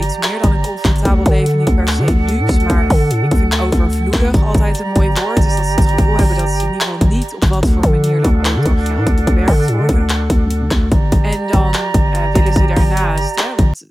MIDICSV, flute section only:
0, 0, Header, 1, 2, 480
1, 0, Start_track
1, 0, Key_signature, -2, "minor"
1, 0, Tempo, 410959
1, 1230, Time_signature, 4, 2, 24, 8
1, 16045, End_track
2, 0, Start_track
2, 0, Title_t, "Flute section"
2, 0, Program_c, 0, 73
2, 0, Note_on_c, 0, 67, 79
2, 0, Note_on_c, 0, 74, 70
2, 0, Note_on_c, 0, 82, 83
2, 1192, Note_off_c, 0, 67, 0
2, 1192, Note_off_c, 0, 74, 0
2, 1192, Note_off_c, 0, 82, 0
2, 1231, Note_on_c, 0, 62, 77
2, 1232, Note_on_c, 0, 69, 70
2, 1232, Note_on_c, 0, 78, 85
2, 5032, Note_off_c, 0, 62, 0
2, 5033, Note_off_c, 0, 69, 0
2, 5033, Note_off_c, 0, 78, 0
2, 5070, Note_on_c, 0, 67, 77
2, 5070, Note_on_c, 0, 74, 72
2, 5070, Note_on_c, 0, 82, 88
2, 8539, Note_off_c, 0, 74, 0
2, 8568, Note_off_c, 0, 67, 0
2, 8588, Note_off_c, 0, 82, 0
2, 8909, Note_on_c, 0, 62, 81
2, 8909, Note_on_c, 0, 69, 69
2, 8910, Note_on_c, 0, 78, 85
2, 12711, Note_off_c, 0, 62, 0
2, 12711, Note_off_c, 0, 69, 0
2, 12711, Note_off_c, 0, 78, 0
2, 12751, Note_on_c, 0, 67, 76
2, 12751, Note_on_c, 0, 74, 69
2, 12751, Note_on_c, 0, 82, 88
2, 16045, Note_off_c, 0, 67, 0
2, 16045, Note_off_c, 0, 74, 0
2, 16045, Note_off_c, 0, 82, 0
2, 16045, End_track
0, 0, End_of_file